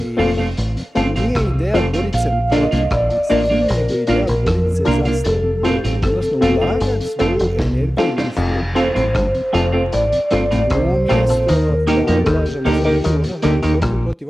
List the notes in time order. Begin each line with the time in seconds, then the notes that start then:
0.17 F1 A3 C4 F4 A4, open hi-hat
0.36 F2 C3 A3 C4 F4 A4
0.57 A1, closed hi-hat
0.76 F2 C3, closed hi-hat
0.95 G1 A3 C4 F4 A4, closed hi-hat
1.15 A1 F2 C3 A3 C4 F4, closed hi-hat
1.35 C2, kick, cross-stick, closed hi-hat
1.54 F2 C3
1.73 F1 A3 C4 F4 A4, closed hi-hat
1.93 F2 C3 A3 C4 F4, closed hi-hat
2.13 A#1 F5, closed hi-hat
2.33 A#2 F3
2.52 A#3 D4 F4 A#4 D#5, closed hi-hat
2.71 C2 A#2 F3 A#3 D4 F4, closed hi-hat
2.91 A#1 D5, kick, cross-stick, closed hi-hat
3.10 A#2 F3, closed hi-hat
3.24 D#5
3.30 A1 A#3 D4 F4 A#4 D5, open hi-hat
3.50 A#2 F3 A#3 D4 F4
3.62 C5
3.68 A#1 A#4, closed hi-hat
3.88 A#2 F3, closed hi-hat
4.07 A1 A#3 D4 F4 A#4, closed hi-hat
4.27 A#1 A#2 F3, closed hi-hat
4.46 F2, kick, cross-stick, closed hi-hat
4.66 A#2 F3
4.85 C2 A#3 D4 F4 A#4, closed hi-hat
5.05 A#2 F3 A#3 D4 F4, closed hi-hat
5.24 F1 A4, closed hi-hat
5.44 F2 C3
5.63 A3 C4 F4 G4 A4, closed hi-hat
5.83 A1 F2 C3 A3 C4 F4, closed hi-hat
6.02 G1 A4, kick, cross-stick, closed hi-hat
6.22 F2 C3, closed hi-hat
6.41 F1 A3 C4 F4 A4, closed hi-hat
6.61 F2 C3 A3 C4 F4 A4
6.80 G1, closed hi-hat
7.01 F2 C3, closed hi-hat
7.19 F1 A3 C4 F4 A4, closed hi-hat
7.39 F1 F2 C3, closed hi-hat
7.59 C2, kick, snare
7.79 F2 C3
7.97 A3 C4 F4 A4, snare
8.17 F2 C3 A3 C4 F4, snare
8.36 F1 F2, crash
8.56 F2 C3
8.75 A3 C4 F4 A4 C5, closed hi-hat
8.94 A1 F2 A2 C3 A3 C4 F4, closed hi-hat
9.15 G1 G2, kick, cross-stick, closed hi-hat
9.34 F2 C3, closed hi-hat
9.53 F1 F2 A3 C4 F4 A4, closed hi-hat
9.72 A3 C4 F4 A4
9.92 A1 A2 D5, closed hi-hat
10.12 F2 C3, closed hi-hat
10.30 G1 G2 A3 C4 F4 A4, closed hi-hat
10.51 A1 F2 A2 C3 A3 C4 F4, closed hi-hat
10.70 C2 C3 C5, kick, cross-stick, closed hi-hat
10.91 F2 C3
11.09 A#1 A#2 A3 C4 F4 A4, cross-stick, closed hi-hat
11.29 F2 C3 C4 F4 A4, closed hi-hat
11.48 D#2 D#3 A#4, closed hi-hat
11.69 D#2 A#2
11.87 G3 A#3 D#4 G4 A#4, closed hi-hat
12.07 D#2 F2 A#2 F3 A#3 D#4 G4, closed hi-hat
12.20 A4
12.26 D#2 D#3 G4, kick, cross-stick, closed hi-hat
12.46 D#2 A#2, closed hi-hat
12.65 D2 D3 G3 A#3 D#4 G4 A#4, open hi-hat
12.85 D#2 A#2 A#3 D#4 G4 A#4
13.04 D#2 D#3, closed hi-hat
13.24 D#2 A#2, closed hi-hat
13.42 D2 D3 G3 A#3 D#4 G4 A#4, closed hi-hat
13.63 D#2 A#2 D#3 A#3 D#4 G4, closed hi-hat
13.82 A#1 A#2, kick, cross-stick, closed hi-hat
14.03 D#2 A#2